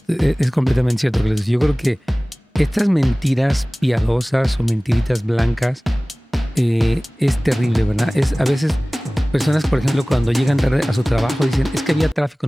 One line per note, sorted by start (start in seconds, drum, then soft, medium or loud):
0.19 kick loud
0.19 snare soft
0.43 closed hi-hat medium
0.67 kick loud
0.67 snare medium
0.90 closed hi-hat medium
1.14 kick loud
1.14 snare medium
1.37 closed hi-hat medium
1.61 kick loud
1.61 snare soft
1.85 closed hi-hat loud
2.08 kick loud
2.08 snare medium
2.32 closed hi-hat medium
2.56 kick loud
2.56 snare medium
2.79 closed hi-hat loud
3.03 kick loud
3.03 snare medium
3.26 closed hi-hat medium
3.50 kick loud
3.50 snare medium
3.74 closed hi-hat loud
3.97 kick loud
3.97 snare medium
4.21 closed hi-hat medium
4.45 kick loud
4.45 snare medium
4.68 closed hi-hat loud
4.92 kick loud
4.92 snare medium
5.15 closed hi-hat medium
5.39 kick loud
5.39 snare medium
5.63 closed hi-hat loud
5.86 kick loud
5.86 snare medium
6.10 closed hi-hat medium
6.33 kick loud
6.33 snare medium
6.57 closed hi-hat loud
6.81 kick loud
6.81 snare medium
7.04 closed hi-hat medium
7.28 kick loud
7.28 snare medium
7.28 mid tom medium
7.28 shaker soft
7.52 snare medium
7.52 closed hi-hat loud
7.52 shaker medium
7.64 mid tom medium
7.64 shaker soft
7.75 kick loud
7.75 snare medium
7.75 shaker soft
7.99 snare medium
7.99 closed hi-hat medium
7.99 mid tom medium
7.99 shaker medium
8.11 shaker soft
8.22 kick loud
8.22 snare medium
8.22 shaker soft
8.35 mid tom loud
8.35 shaker soft
8.46 snare medium
8.46 closed hi-hat loud
8.46 shaker medium
8.58 shaker soft
8.70 kick loud
8.70 snare medium
8.70 mid tom loud
8.70 shaker soft
8.93 snare medium
8.93 closed hi-hat medium
8.93 shaker medium
9.05 mid tom loud
9.05 shaker soft
9.17 kick loud
9.17 snare medium
9.17 shaker soft
9.40 snare medium
9.40 closed hi-hat loud
9.40 mid tom medium
9.40 shaker medium
9.53 shaker soft
9.64 kick loud
9.64 snare medium
9.64 shaker soft
9.76 mid tom loud
9.88 snare medium
9.88 closed hi-hat medium
9.88 shaker medium
10.00 shaker soft
10.11 kick loud
10.11 snare medium
10.11 mid tom loud
10.11 shaker soft
10.24 shaker soft
10.35 snare medium
10.35 closed hi-hat loud
10.35 shaker medium
10.47 mid tom loud
10.47 shaker soft
10.59 kick loud
10.59 snare medium
10.59 shaker soft
10.82 snare medium
10.82 closed hi-hat medium
10.82 mid tom medium
10.82 shaker medium
10.94 shaker soft
11.06 kick loud
11.06 snare medium
11.06 shaker soft
11.18 snare medium
11.18 mid tom medium
11.30 snare medium
11.30 closed hi-hat loud
11.30 shaker medium
11.42 snare medium
11.42 shaker soft
11.53 kick loud
11.53 snare loud
11.53 mid tom loud
11.53 shaker soft
11.65 snare medium
11.77 snare medium
11.77 closed hi-hat medium
11.77 shaker medium
11.89 snare medium
11.89 mid tom medium
11.89 shaker soft
12.00 kick loud
12.00 snare loud
12.00 shaker soft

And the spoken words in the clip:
E, es completamente cierto. que Yo creo que estas mentiras piadosas o mentiritas blancas eh, es terrible, ¿verdad? Es a veces personas, por ejemplo, cuando llegan tarde a su trabajo dicen, es que había tráfico.